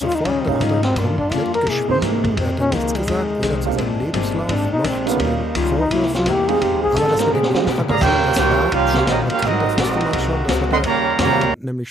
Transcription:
Already playing: D#2 C#3 D#3 F3 G3 C#4 D#4 F4
0.05 F4
0.12 D#4, ride
0.25 C#2 D#3 G3 C#4 F4, kick, ride
0.41 C4
0.47 G3 A#3 C#4 D#4 F4, muted upright bass stroke, kick
0.60 G#2 D#3 G3 C#4 D#4 F4, kick, hi-hat pedal, ride
0.83 C4, snare, ride
0.96 G2 D3 F3 A#3 D4 F4, kick, ride
1.18 D4, kick
1.31 F2 G2 F3 A#3 D4 F4, kick, hi-hat pedal, ride
1.54 A#4, ride
1.66 C3 G#3 A#3 E4 G#4, kick, ride
1.77 A#2
1.87 G#2 E3 A#3 C4 D#4 G#4 C5
2.02 G#2 C3 A#3 E4 G#4, kick, snare, hi-hat pedal, ride
2.24 kick, ride
2.36 F2 D#3 F3 G#3 C4 D#4, kick, ride
2.60 C#4
2.72 C#2 F2 D#3 G#3 A#3 C4, kick, hi-hat pedal, ride
2.95 G3, ride
3.07 D#2 F2 D#3 G#3 C4, kick, ride
3.42 C2 F2 D#3 G#3 C4, kick, hi-hat pedal, ride
3.65 G#3 A#3 C4 D4 F4
3.77 A#1 A#2 G#3 A#3 C4 D4, kick, ride
3.89 G#1
4.01 F1
4.13 G1 A#2 G#3 C4 D4, kick, hi-hat pedal, ride
4.47 G#1 A#2 G#3 C4 D4, kick, ride
4.71 D#4, muted upright bass stroke
4.84 A#1 A#2 G#3 C4 D4, kick, hi-hat pedal, ride
5.05 G3 A#3 B3 C#4 D#4 F4, ride
5.19 D#2 C#3 D#3 F3 G3 A#3 C#4 D#4 F4, kick, ride
5.55 C#2 D#3 G3 C#4 F4, kick, hi-hat pedal, ride
5.79 D#4
5.90 C2 C3 G#3 A#3 E4, kick, ride
6.02 snare
6.14 F4, snare
6.26 E2 C3 G#3 A#3 E4 G4, kick, hi-hat pedal, ride
6.48 G#3 C4 D#4 F4 G4 G#4, ride
6.61 F2 D#3 F3 C4 D#4 F4 G4 G#4, kick, ride
6.73 D#2
6.83 C2 G#4
6.96 G#2 F3 C4 D#4 G#4 A4, kick, hi-hat pedal, ride
7.08 snare
7.18 G#3 C4 D4 F4 G4 A#4, snare, ride
7.31 A#2 D3 G#3 C4 D4 G4 G#4
7.43 snare
7.53 G#3 C4 D4 F4 G4, muted upright bass stroke, snare
7.66 A#2 C3 G#3 D4 G4, snare, hi-hat pedal
7.78 A#2, mid tom
7.88 G#2 D3 F3 A#3 G#4 D5 F5 A#5, mid tom
8.00 D#2 D#3 G3 A#3 C#4 F4 G4 A#4 C#5 G5, kick, crash
8.04 G3
8.35 C#2 D#3 G3 A#3 C#4 F4 G4 A#4 C#5 G5, kick, snare, hi-hat pedal, ride
8.39 F4
8.71 C2 D#3 G3 A#3 C#4 F4 G4 A#4 F5, kick, ride
8.75 F4
8.94 snare
9.07 A#1 D#3 G3 A#3 C#4 D#4 F4 G4 A#4 D#5, kick, snare, hi-hat pedal, ride
9.29 A#3 C#4 F4 G4 A#4 F5, muted upright bass stroke, ride
9.42 G#1 C3 F#3 G#3 A#3 C4 D#4 F#4 A#4 D#5, kick, ride
9.77 A#1 F#3 G#3 C4 D#4 F#4 A#4, kick, snare, hi-hat pedal, ride
9.81 D#5
10.00 ride
10.12 C2 G#3 C4 F#4 A#4, kick, ride
10.48 C#2 G#3 C4 F#4 A#4, kick, snare, hi-hat pedal, ride
10.71 D#3 F#3 C4 A#4 D#5 F#5 C6
10.83 D#2 C#3 D#3 G3 A#3 C#4 F4 G4 C#5 F5 A#5, kick, ride
11.19 F2 C#3 D#3 G3 A#3 C#4 F4 G4 C#5 F5 A#5, kick, snare, hi-hat pedal, ride
11.29 D#2
11.41 C#2, ride

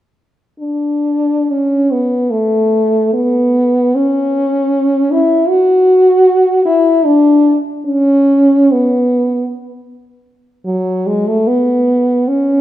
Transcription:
0.60 D4
1.50 C#4
1.91 B3
2.31 A3
3.13 B3
3.95 C#4
5.11 E4
5.49 F#4
6.65 E4
7.05 D4
7.86 C#4
8.72 B3
10.65 F#3
11.07 G#3
11.28 A3
11.47 B3
12.28 C#4

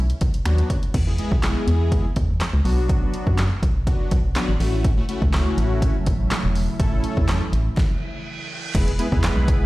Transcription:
Already playing: B1
0.10 closed hi-hat
0.21 B1, kick, closed hi-hat
0.34 closed hi-hat
0.45 D#2 F#3 B3 D4 F#4, finger snap, closed hi-hat
0.58 closed hi-hat
0.70 kick, closed hi-hat
0.83 closed hi-hat
0.94 E2, kick, closed hi-hat, crash
1.07 G#3 B3 E4 G#4
1.18 G#3 B3 E4 G#4, closed hi-hat
1.32 B1, kick
1.43 G#3 B3 E4 G#4, snare, clap, closed hi-hat
1.67 E2, closed hi-hat
1.92 kick, closed hi-hat
2.16 E2, kick, closed hi-hat
2.41 snare, clap, closed hi-hat
2.54 C#2
2.65 B1 F#3 B3 D4 F#4, open hi-hat
2.89 kick, closed hi-hat
3.14 closed hi-hat
3.27 F#2, kick
3.38 snare, clap, closed hi-hat
3.63 B1, kick, closed hi-hat
3.87 F#3 B3 D4 F#4, kick, closed hi-hat
4.11 B1, kick, closed hi-hat
4.35 F#3 B3 D4 F#4, snare, clap, closed hi-hat
4.49 G#1
4.60 A1 A3 C#4 E4 F#4, open hi-hat
4.85 C#3 F#3 A3 E4, kick, closed hi-hat
4.97 A3 C#4 E4 F#4
5.09 A3 C#4 E4 F#4, closed hi-hat
5.22 C#2, kick
5.33 A3 C#4 E4 F#4, snare, clap, closed hi-hat
5.58 A1, closed hi-hat
5.82 kick, closed hi-hat
6.06 A1, kick, closed hi-hat
6.31 snare, clap, closed hi-hat
6.44 E1
6.55 open hi-hat
6.79 A1 E3 A3 C#4 E4 A4, kick, closed hi-hat
7.04 closed hi-hat
7.17 E2, kick
7.28 snare, clap, closed hi-hat
7.53 A1, closed hi-hat
7.77 kick, snare, reverse cymbal
8.75 E1 G#3 B3 E4 G#4 B4, kick, closed hi-hat, crash
8.88 closed hi-hat
8.99 G#3 B3 E4 G#4 B4, closed hi-hat
9.12 E2 G#3 B3 E4 G#4 B4, kick
9.24 snare, clap, closed hi-hat
9.37 B1
9.48 kick, closed hi-hat

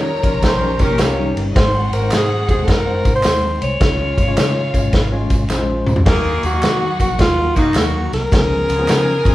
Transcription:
Already playing: A#2 D#3 G3 D#4 A#4 C#5 A#5
0.22 A#1 F3 G3 C#4 D#4 F4 A#4, kick, ride, tambourine
0.42 A#1 D#3 C#4 G4 C5, kick, snare, ride, tambourine
0.60 G3 C#4 D#4 A#4
0.79 A#1 D#3 C#4 G4 A#4, kick, ride, tambourine
0.90 A#3 G4
0.98 C2 G3 C#4 D#4 F4 A4, snare, clap, ride, tambourine
1.02 A#4 C#5
1.18 G3 D#4
1.36 G1 A#3 A#4, ride
1.41 C4 C5
1.46 C#4 C#5
1.50 D#4 D#5
1.55 G#1 G#3 C4 D#4 F#4 C5 F#5, kick, snare, ride
1.92 G#1 A#4, ride, tambourine
2.02 G#3 C4 D#4 C5
2.11 G#2 G#4, snare, clap, ride, tambourine
2.48 D#2 G#3 C4 D#4 G#4 C5, kick, ride, tambourine
2.64 F#2 A4, kick, ride, tambourine
2.69 A#4, snare
2.86 G#3 C4 D#4 C5
3.05 G#2, kick, ride, tambourine
3.15 C5
3.23 D#2 G#3 C4 D#4 A#4, snare, clap, ride, tambourine
3.31 C5
3.62 C2 C#5, ride, tambourine
3.80 C#2 G#3 C#4 F4 C#5 F5, kick, snare, ride, tambourine
4.18 G#1, kick, ride, tambourine
4.28 G#3 C#4 F4 C#5
4.37 C#3, snare, clap, ride, tambourine
4.74 G#1 G#3 C#4 F4 C#5, kick, ride, tambourine
4.93 G#1, kick, snare, ride, tambourine
5.12 G#3 C#4 F4 C#5
5.30 G#1, kick, ride, tambourine
5.50 A#1 G#3 C#4 E4 C5, snare, clap, tambourine
5.57 F4
5.87 D2, mid tom, tambourine
5.96 floor tom
6.05 D#2 D#3 F#3 A#3 D#4 F#4 G#4 A#4 F#5, kick, snare, ride
6.43 D#2 F#4, ride, tambourine
6.53 F#3 A#3 D#4 F#4
6.63 D#3, snare, clap, ride, tambourine
7.00 A#1 F#3 A#3 D#4 A#4, kick, ride, tambourine
7.18 D#2 F4, kick, snare, ride, tambourine
7.38 F#3 A#3 D#4 A#4
7.55 F#2 D#3 A#3 D#4 F#4, kick, ride, tambourine
7.74 D#2 F#3 A#3 D#4 F#4 A#4, snare, clap, ride, tambourine
8.12 C2 A#4, snare, ride, tambourine
8.31 C#2 F3 B3 C#4 G#4 G#5, kick, snare, ride, tambourine
8.69 C#2 C#3 B3 F4, ride, tambourine
8.79 F3 B3 C#4 G#4
8.88 C#3, snare, clap, ride, tambourine
9.25 G#1 C#3 F3 B3 C#4 F4 G#4, kick, ride, tambourine

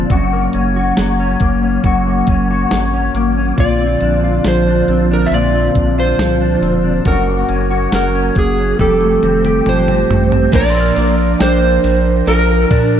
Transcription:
Already playing: A#2 F3 C4 D4 F4
0.09 F#1 F#2 F#3 A#3 C#4 F#4, kick, closed hi-hat
0.33 A#3
0.53 F#1 C#4, closed hi-hat
0.76 F#4
0.97 F#1 F#3, snare, closed hi-hat
1.20 C#4
1.40 F#1 A#3, kick, closed hi-hat
1.63 C#4
1.84 F#1 F#2 F#4, kick, closed hi-hat
2.07 A#3
2.27 F#1 C#4, kick, closed hi-hat
2.51 F#4
2.71 G#1 F#3, snare, closed hi-hat
2.93 C#4
3.15 G#1 A#3, closed hi-hat
3.37 C#4
3.56 A#1 A#2 D3 F3 C4 F4 D5, kick, closed hi-hat
3.80 C4
4.00 A#1 D4, closed hi-hat
4.24 F4
4.44 A#1 F3 C5, snare, closed hi-hat
4.67 D4
4.88 A#1 C4, closed hi-hat
5.11 D4 A#4
5.26 E5
5.31 A#1 A#2 F4 D5, closed hi-hat
5.54 C4
5.75 A#1 D4, kick, closed hi-hat
5.98 F4 C5
6.18 C2 F3, snare, closed hi-hat
6.41 D4
6.62 E1 C4, closed hi-hat
6.84 D4
7.05 F#1 F#2 C#4 F#4 A#4, kick, closed hi-hat
7.28 A#3
7.49 F#1 C#4, closed hi-hat
7.70 F#4
7.92 F#1 F#3 A#4, snare, closed hi-hat
8.15 C#4
8.35 F#1 A#3 G#4, kick, closed hi-hat
8.58 C#4
8.79 F1 F2 F3 G3 A3 C4 G4 A4, kick, closed hi-hat, high tom
9.01 A3, high tom
9.23 F1 C4, closed hi-hat, mid tom
9.45 G4, mid tom
9.66 G1 F3 C5, closed hi-hat, mid tom
9.88 C4, mid tom
10.10 A1 A3, closed hi-hat, floor tom
10.32 C4, floor tom
10.52 A#1 A#2 F3 A#3 D4 F4 A#4 D5, kick, crash, ride
10.70 C6
10.75 E6
10.80 F6
10.95 A#1 A#3 D4 F4 A#4, ride
11.40 A#1 D4 C5 G5, snare, ride, tambourine
11.84 A#1, ride
12.27 A#1 D4 F4 A#4, ride
12.31 A#4
12.71 A#2 D4, kick, ride

